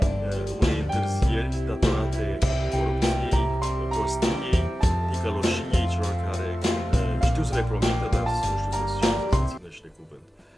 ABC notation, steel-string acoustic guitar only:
X:1
M:4/4
L:1/8
Q:1/4=100
K:Cmix
V:1 name="Steel-string acoustic guitar"
[G,,D,F,B,DG] [F,B,DG] [G,,D,F,B,DG] [F,B,DG] [G,CEG] [CEG] [C,G,CEG] [CEG] | [C,G,CEG] [CEG] [C,G,CEG] [CEG] [G,CEG] [CEG] [C,G,CEG] [CEG] | [F,,C,F,A,CF] [F,A,CF] [F,,C,F,A,CF] [F,A,CF] [F,A,CF] [F,A,CF] [F,,C,F,A,CF] [F,A,CF] | [B,,F,B,DF] [B,DF] [B,,F,B,DF] [B,DF] [G,B,DG] [G,B,DG] [G,,D,G,B,DG] [CEG] |]